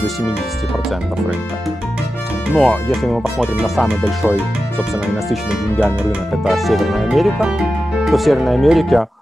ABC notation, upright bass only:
X:1
M:4/4
L:1/8
Q:1/4=187
K:F
V:1 name="Upright bass" clef=bass
D,,3 C,,3 F,,2- | F,,3 B,,,3 D,,2- | D,,3 C,,3 F,,2- | F,,3 B,,,3 D,,2- |
D,,3 C,,3 F,,2- | F,,3 B,,,3 D,,2- | D,,3 C,,3 F,,2 |]